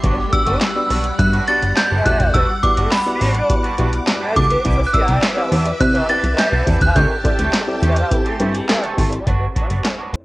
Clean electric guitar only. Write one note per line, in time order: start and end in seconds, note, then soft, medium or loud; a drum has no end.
0.03 0.21 F#3 medium
0.03 0.17 B3 medium
0.03 0.17 D4 medium
0.03 0.16 F#4 medium
0.17 muted clean electric guitar stroke soft
0.32 muted clean electric guitar stroke soft
0.46 0.59 F#3 medium
0.46 0.60 B3 medium
0.46 0.60 D4 medium
0.46 0.60 F#4 medium
0.60 muted clean electric guitar stroke soft
0.75 muted clean electric guitar stroke soft
0.89 1.08 F#3 medium
0.89 1.04 B3 medium
0.89 1.04 D4 medium
0.89 1.03 F#4 medium
1.04 muted clean electric guitar stroke soft
1.18 muted clean electric guitar stroke soft
1.33 1.46 F#3 medium
1.33 1.46 B3 medium
1.33 1.47 D4 medium
1.33 1.47 F#4 medium
1.47 1.66 F#3 medium
1.47 1.62 B3 medium
1.47 1.61 D4 loud
1.47 1.60 F#4 loud
1.62 muted clean electric guitar stroke medium
1.90 2.04 F#3 medium
1.90 2.04 B3 medium
1.90 2.05 D4 medium
1.90 2.06 A4 medium
2.05 2.19 G3 medium
2.05 2.20 B3 medium
2.05 2.19 D4 medium
2.05 2.19 G4 medium
2.20 muted clean electric guitar stroke soft
2.34 2.52 G3 loud
2.34 2.49 B3 medium
2.34 2.48 D4 loud
2.34 2.47 F#4 loud
2.48 muted clean electric guitar stroke soft
2.63 muted clean electric guitar stroke medium
2.77 2.90 G3 medium
2.77 2.91 B3 medium
2.77 2.91 D4 medium
2.77 2.92 F#4 medium
2.92 muted clean electric guitar stroke soft
3.06 muted clean electric guitar stroke medium
3.20 3.39 G3 medium
3.20 3.35 B3 medium
3.20 3.34 D4 medium
3.20 3.34 F#4 medium
3.35 muted clean electric guitar stroke medium
3.49 muted clean electric guitar stroke soft
3.63 3.76 G3 medium
3.63 3.77 B3 medium
3.63 3.78 D4 medium
3.63 3.78 F#4 medium
3.78 3.96 G3 medium
3.78 3.93 B3 medium
3.78 3.92 D4 medium
3.78 3.91 F#4 medium
3.92 muted clean electric guitar stroke medium
4.07 muted clean electric guitar stroke soft
4.21 4.34 G3 medium
4.21 4.35 B3 medium
4.21 4.36 D4 medium
4.21 4.36 G4 medium
4.36 4.50 G3 medium
4.36 4.50 B3 medium
4.36 4.50 D4 medium
4.36 4.50 G4 medium
4.50 muted clean electric guitar stroke medium
4.64 4.83 E3 medium
4.64 4.79 B3 medium
4.64 4.79 D4 medium
4.64 4.78 G4 medium
4.79 muted clean electric guitar stroke medium
4.94 muted clean electric guitar stroke medium
5.08 5.21 E3 medium
5.08 5.22 B3 medium
5.08 5.22 D4 medium
5.08 5.22 G4 medium
5.22 muted clean electric guitar stroke soft
5.37 muted clean electric guitar stroke medium
5.51 5.70 E3 medium
5.51 5.66 B3 loud
5.51 5.65 D4 medium
5.51 5.64 G4 medium
5.66 muted clean electric guitar stroke medium
5.80 muted clean electric guitar stroke soft
5.94 6.08 E3 medium
5.94 6.08 B3 medium
5.94 6.09 D4 medium
5.94 6.09 G4 medium
6.09 6.27 E3 medium
6.09 6.24 B3 medium
6.09 6.23 D4 medium
6.09 6.22 G4 medium
6.23 muted clean electric guitar stroke soft
6.38 muted clean electric guitar stroke soft
6.52 6.65 E3 medium
6.52 6.66 B3 medium
6.52 6.66 D4 medium
6.52 6.67 A4 medium
6.66 6.81 E3 medium
6.66 6.81 B3 medium
6.66 6.80 D4 medium
6.66 6.80 A4 medium
6.81 muted clean electric guitar stroke soft
6.95 7.14 E3 medium
6.95 7.10 A3 medium
6.95 7.09 C4 medium
6.95 7.08 G4 medium
7.10 muted clean electric guitar stroke soft
7.24 muted clean electric guitar stroke soft
7.39 7.52 E3 medium
7.39 7.52 A3 medium
7.39 7.53 C4 medium
7.39 7.53 G4 medium
7.53 muted clean electric guitar stroke soft
7.68 muted clean electric guitar stroke soft
7.82 8.00 E3 medium
7.82 7.96 A3 medium
7.82 7.96 C4 medium
7.82 7.95 G4 medium
7.96 muted clean electric guitar stroke soft
8.11 muted clean electric guitar stroke soft
8.25 8.38 E3 medium
8.25 8.39 A3 medium
8.25 8.40 C4 medium
8.25 8.40 G4 medium
8.40 8.58 E3 medium
8.40 8.54 A3 medium
8.40 8.54 C4 medium
8.40 8.53 G4 loud
8.54 muted clean electric guitar stroke soft
8.69 muted clean electric guitar stroke soft
8.83 8.96 E3 medium
8.83 8.97 A3 medium
8.83 8.97 C4 medium
8.83 8.98 A4 medium
8.97 9.12 E3 medium
8.97 9.12 A3 medium
8.97 9.11 C4 medium
8.97 9.11 A4 medium
9.12 muted clean electric guitar stroke soft
9.26 9.45 F#3 medium
9.26 9.45 B3 medium
9.26 9.45 D4 medium
9.26 9.45 F#4 medium
9.55 9.69 F#3 medium
9.55 9.69 B3 medium
9.55 9.69 D4 medium
9.55 9.68 F#4 medium
9.69 9.83 F#3 soft
9.69 9.83 B3 medium
9.69 9.83 D4 medium
9.69 9.84 F#4 medium
9.84 muted clean electric guitar stroke soft
9.98 10.11 F#3 soft
9.98 10.12 B3 soft
9.98 10.13 D4 medium
9.98 10.13 F#4 medium
10.12 10.16 F#3 medium